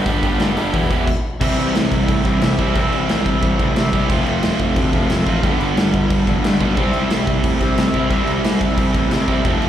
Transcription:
0.06 picked electric bass G1, overdriven electric guitar G2 D3 G3 B3 D4 G4, kick, open hi-hat
0.23 picked electric bass G1, overdriven electric guitar G2 D3 G3 B3 D4 G4, kick, open hi-hat
0.40 picked electric bass G1, overdriven electric guitar G2 D3 G3 B3 D4 G4, snare, open hi-hat
0.56 picked electric bass G1, overdriven electric guitar G2 D3 G3 B3 D4 G4, open hi-hat
0.73 picked electric bass E1, overdriven electric guitar E2 B2 E3 B3 E4 G4, kick, open hi-hat
0.90 picked electric bass E1, overdriven electric guitar E2 B2 E3 B3 E4 G4, kick, open hi-hat
1.07 kick, crash
1.40 picked electric bass C2, overdriven electric guitar C3 E3 G3 C4 E4, kick, crash
1.58 picked electric bass C2, crash
1.75 picked electric bass C2, snare, crash
1.92 picked electric bass C2, kick, crash
2.08 picked electric bass A2, kick, crash
2.24 picked electric bass C2, overdriven electric guitar C3 G3 C4, kick, crash
2.40 picked electric bass C2, overdriven electric guitar C3 G3 C4, snare, crash
2.59 picked electric bass C2, overdriven electric guitar C3 E3 G3 C4 E4, kick, crash
2.74 picked electric bass C2, overdriven electric guitar C3 E3 G3 C4 E4, kick, crash
2.93 picked electric bass C2, crash
3.09 picked electric bass C2, snare, crash
3.26 kick, crash
3.42 picked electric bass C2, kick, crash
3.58 picked electric bass A1, overdriven electric guitar C3 G3 C4, kick, crash
3.76 overdriven electric guitar C3 G3 C4, picked electric bass C3, snare, crash
3.93 picked electric bass C2, overdriven electric guitar C3 E3 G3 C4 E4, kick, crash
4.09 picked electric bass F1, overdriven electric guitar F2 C3 F3 A3 C4 F4, kick, crash
4.26 picked electric bass F1, crash
4.43 picked electric bass F1, snare, crash
4.59 picked electric bass F1, kick, crash
4.76 picked electric bass D2, kick, crash
4.92 picked electric bass F1, overdriven electric guitar F2 C3 F3, kick, crash
5.09 picked electric bass F1, overdriven electric guitar F2 C3 F3, snare, crash
5.26 picked electric bass A1, overdriven electric guitar F3 A3 C4 F4, kick, crash
5.43 picked electric bass G1, overdriven electric guitar G2 D3 G3 B3 D4, kick, crash
5.61 picked electric bass G1, crash
5.77 picked electric bass G1, snare, crash
5.94 kick, crash
6.10 picked electric bass G1, kick, crash
6.26 picked electric bass F1, overdriven electric guitar G2 D3 G3, kick, crash
6.42 overdriven electric guitar G2 D3 G3, picked electric bass G2, snare, crash
6.60 picked electric bass B1, overdriven electric guitar G2 D3 G3 B3 D4, kick, crash
6.76 picked electric bass C2, overdriven electric guitar C3 G3 C4 E4, kick, crash
6.94 picked electric bass C2, crash
7.10 picked electric bass C2, snare, crash
7.27 picked electric bass C2, kick, crash
7.44 picked electric bass A2, kick, crash
7.60 picked electric bass C2, overdriven electric guitar G3 C4, kick, crash
7.64 overdriven electric guitar C3
7.76 picked electric bass C2, overdriven electric guitar C3 G3 C4, snare, crash
7.94 picked electric bass C2, overdriven electric guitar C3 G3 C4 E4, kick, crash
8.10 picked electric bass C2, overdriven electric guitar C3 G3 C4, kick, crash
8.14 overdriven electric guitar E4
8.27 picked electric bass C2, crash
8.44 picked electric bass C2, snare, crash
8.61 kick, crash
8.77 picked electric bass C2, kick, crash
8.92 picked electric bass A1, overdriven electric guitar G3 C4, kick, crash
8.96 overdriven electric guitar C3
9.10 overdriven electric guitar C3 G3 C4, picked electric bass C3, snare, crash
9.28 picked electric bass C2, overdriven electric guitar C3 G3 C4 E4, kick, crash
9.44 picked electric bass F1, overdriven electric guitar F2 C3 F3 A3 C4, kick, crash
9.62 picked electric bass F1, crash

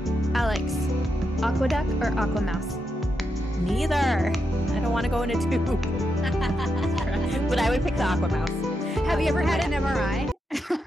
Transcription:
Already playing: analog synth pad D3 A3 C4 F#4
0.05 analog synth bass D2, fm electric piano F#3 C4 D4 A4, shaker
0.23 shaker
0.39 kick, shaker
0.55 fm electric piano F#3 C4 D4 F#4, finger snap
0.71 analog synth bass D2, high conga, shaker
0.88 fm electric piano F#3 C4 D4 B4, shaker
1.05 kick, shaker
1.22 low conga, shaker
1.37 fm electric piano F#3 C4 D4 A4, shaker
1.55 low conga, shaker
1.70 finger snap, kick, shaker
1.87 fm electric piano F#3 C4 D4 A4, shaker
2.03 analog synth bass A1, high conga, shaker
2.20 fm electric piano F#3 C4 D4 A4, shaker
2.37 kick, shaker
2.54 low conga, shaker
2.69 high conga, shaker
2.87 shaker
3.03 analog synth bass A1, kick, shaker
3.19 fm electric piano F#3 C4 D4 F#4, finger snap, shaker
3.36 shaker
3.53 shaker
3.68 analog synth bass E2, analog synth pad E3 B3 D4 G4, nylon-string guitar G4, kick, shaker
3.86 shaker
4.01 fm electric piano G3 D4 E4 B4, shaker
4.19 nylon-string guitar E4, low conga, shaker
4.34 nylon-string guitar D4, finger snap, kick, shaker
4.51 fm electric piano G3 D4 E4 B4, shaker
4.67 analog synth bass B1, nylon-string guitar D4, high conga, shaker
4.84 fm electric piano G3 D4 E4 B4, shaker
5.01 analog synth bass E2, kick, shaker
5.18 shaker
5.33 analog synth bass E2, fm electric piano G3 D4 E4 B4, nylon-string guitar E4, shaker
5.51 shaker
5.66 nylon-string guitar F#4, kick, shaker
5.83 fm electric piano G3 D4 E4 A4, finger snap, shaker
5.94 nylon-string guitar B4
5.99 analog synth bass E2, nylon-string guitar A4, high conga, shaker
6.16 fm electric piano G3 D4 E4 D5, shaker
6.32 nylon-string guitar G4, kick, shaker
6.49 low conga, shaker
6.65 fm electric piano G3 D4 E4 B4, shaker
6.83 nylon-string guitar E4, low conga, shaker
6.98 nylon-string guitar D4, finger snap, kick, shaker
7.15 fm electric piano G3 D4 E4 B4, shaker
7.31 analog synth bass B1, nylon-string guitar D4, high conga, shaker
7.47 fm electric piano G3 D4 E4 B4, shaker
7.64 analog synth bass B1, kick, shaker
7.82 shaker
7.96 fm electric piano G3 D4 E4 B4, nylon-string guitar E4, high conga, shaker
8.14 analog synth bass E2, shaker
8.30 analog synth bass A2, nylon-string guitar G4, kick, shaker
8.46 fm electric piano G3 D4 E4 A4, finger snap, shaker
8.63 nylon-string guitar B4, shaker
8.79 fm electric piano G3 D4 E4 D5, shaker
8.96 analog synth bass D2, analog synth pad D3 A3 C4 F#4, nylon-string guitar A4, kick, shaker
9.14 shaker
9.28 fm electric piano F#3 C4 D4 A4, shaker
9.45 nylon-string guitar G4, low conga, shaker
9.62 nylon-string guitar A4, finger snap, kick, shaker
9.78 fm electric piano F#3 C4 D4 A4, shaker
9.94 analog synth bass A1, nylon-string guitar C5, high conga, shaker
10.11 fm electric piano F#3 C4 D4 A4, shaker
10.28 analog synth bass D2, nylon-string guitar B4, kick, shaker

